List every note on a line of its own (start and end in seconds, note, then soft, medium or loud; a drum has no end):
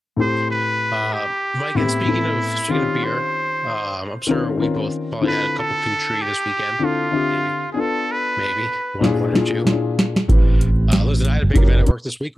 0.17 1.12 A2 medium
0.17 1.12 A3 medium
0.17 1.13 C4 medium
0.17 1.13 E4 medium
0.17 1.14 G4 medium
0.17 0.49 C5 loud
0.51 1.15 B4 loud
1.13 1.78 G4 medium
1.75 2.00 A2 medium
1.75 2.01 B3 medium
1.75 2.01 C4 medium
1.75 2.72 E4 medium
1.75 2.02 E4 medium
1.75 2.02 G4 medium
2.05 2.56 A2 medium
2.05 2.57 B3 medium
2.05 2.57 C4 medium
2.05 2.58 E4 medium
2.09 2.58 A4 medium
2.68 3.64 D#3 medium
2.68 3.65 C4 medium
2.68 3.65 C#4 medium
2.68 3.06 F4 medium
2.68 3.66 F4 medium
2.73 3.66 G4 medium
3.04 3.98 C5 medium
4.27 4.53 D#3 medium
4.27 4.53 C4 medium
4.27 4.54 C#4 medium
4.27 4.54 F4 medium
4.31 4.55 A#4 medium
4.58 5.09 D#3 medium
4.58 5.09 C4 medium
4.58 5.10 C#4 medium
4.58 5.10 F4 medium
4.62 5.11 A#4 medium
5.21 6.17 D3 medium
5.21 6.17 C4 medium
5.21 6.18 E4 medium
5.21 6.18 F4 medium
5.21 6.19 A4 medium
5.28 5.55 B4 loud
5.59 6.23 A4 loud
6.22 6.86 G4 loud
6.79 7.05 D3 medium
6.79 7.06 C4 medium
6.79 7.06 E4 medium
6.79 7.07 F4 medium
6.79 7.07 A4 medium
6.85 7.72 F4 medium
7.11 7.62 D3 medium
7.11 7.62 C4 medium
7.11 7.63 F4 medium
7.11 7.63 G4 medium
7.11 7.63 E5 medium
7.72 8.70 B3 medium
7.72 8.71 D4 medium
7.72 7.82 G#4 medium
7.77 8.71 F4 medium
7.77 8.71 A4 medium
7.77 8.13 A4 loud
8.12 9.05 B4 medium
9.01 9.28 A#2 medium
9.01 9.29 D4 medium
9.01 9.29 E4 medium
9.01 9.29 F4 medium
9.01 snare medium
9.05 9.30 G#4 loud
9.33 9.58 A#2 medium
9.33 9.59 D4 medium
9.33 9.60 E4 medium
9.33 9.60 F4 medium
9.33 9.60 G#4 medium
9.33 snare medium
9.64 10.15 A#2 medium
9.64 9.73 C#4 medium
9.64 10.16 E4 medium
9.64 10.16 F4 medium
9.64 10.17 G#4 medium
9.64 snare medium
9.72 10.18 D4 medium
9.99 snare medium
10.16 snare medium
10.28 11.38 A1 loud
10.28 11.23 C4 medium
10.28 11.24 E4 medium
10.28 11.25 G4 medium
10.28 kick loud
10.28 closed hi-hat medium
10.32 11.25 B4 medium
10.61 closed hi-hat medium
10.92 snare loud
10.92 closed hi-hat medium
11.25 closed hi-hat medium
11.42 11.53 G1 medium
11.53 11.80 F#1 medium
11.53 11.81 C#4 medium
11.53 11.81 E4 medium
11.53 11.82 G4 medium
11.53 11.83 A#4 loud
11.53 kick medium
11.53 closed hi-hat medium
11.86 11.91 C#4 medium
11.86 11.91 E4 medium
11.86 closed hi-hat medium